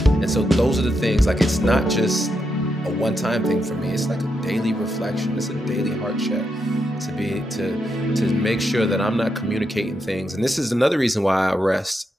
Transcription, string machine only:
\new Staff \with { instrumentName = "String machine" } { \time 4/4 \key a \major \tempo 4 = 133 << { <d fis fis'>1~ | <d fis fis'>1 | <cis e'>1 | <d fis'>1 |
<cis a b e'>1~ | <cis a b e'>1 | } \\ { a1~ | a1 | b1~ | b1 |
r1 | r1 | } >> }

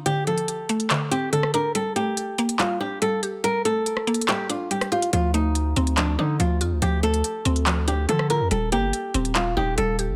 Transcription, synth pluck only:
\new Staff \with { instrumentName = "Synth pluck" } { \time 4/4 \key d \phrygian \tempo 4 = 142 <d c' d'>8 f4 a8 d8 c'8 d8 d'8 | g8 a4 bes8 g8 d'8 g8 g'8 | g8 a4 bes8 g8 d'8 g8 g'8 | f8 a4 c'8 f8 d'8 f8 f'8 |
f8 a4 c'8 f8 d'8 f8 f'8 | g8 bes4 c'8 g8 ees'8 g8 g'8 | }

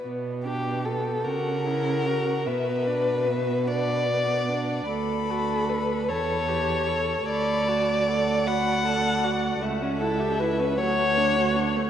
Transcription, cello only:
\new Staff \with { instrumentName = "Cello" } { \clef bass \time 6/8 \key b \minor \tempo 4. = 50 b,4. cis4. | b,2. | d,4. e,4. | d,2. |
\key d \major cis,4. d,4. | }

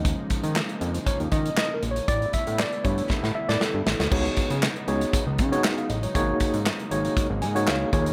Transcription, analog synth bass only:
\new Staff \with { instrumentName = "Analog synth bass" } { \clef bass \time 4/4 \key des \mixolydian \tempo 4 = 118 ees,8 r16 ees8 r16 f,8 r16 ees,16 ees8 r8 bes,,8 | a,,8 r16 a,8 r16 g,8 r16 a,16 r16 a,16 r16 g,16 a,,16 d,16 | des,8 r16 des8 r16 des,8 r16 des,16 des8 r8 a,,8 | aes,,8 r16 aes,8 r16 aes,,8 r16 aes,,16 aes,8 des,8 ees,8 | }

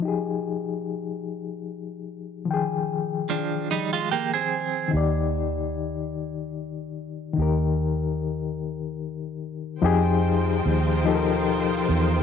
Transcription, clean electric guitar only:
\new Staff \with { instrumentName = "Clean electric guitar" } { \time 6/8 \key f \dorian \tempo 4. = 49 r2. | r4 <f d'>8 <g ees'>16 <aes f'>16 <bes g'>16 <c' aes'>8. | r2. | r2. |
r2. | }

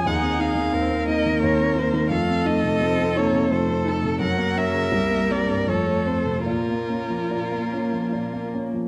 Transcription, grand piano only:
\new Staff \with { instrumentName = "Grand piano" } { \clef bass \time 3/4 \key bes \minor \tempo 4 = 85 ees,16 c'16 ees'16 ees16 ees,16 c'16 ees'16 ees16 ees,16 c'16 ees'16 ees16 | f,16 c'16 ees'16 c16 f,16 c'16 ees'16 c16 f,16 c'16 ees'16 c16 | ges,16 bes16 des'16 des16 c,16 bes16 c'16 g,16 f,16 a16 c'16 c16 | bes,16 bes16 des'16 f16 bes,16 bes16 des'16 f16 bes,16 bes16 des'16 f16 | }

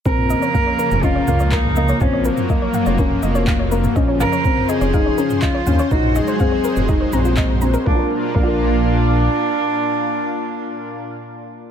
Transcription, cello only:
\new Staff \with { instrumentName = "Cello" } { \time 4/4 \key ges \lydian \tempo 4 = 123 bes'2 f'4 ees'4 | des'8 bes2. r8 | r8 bes'4 aes'4. f'4 | ges'8 aes'2 r4. |
d'8 r8 d'2.~ | d'1 | }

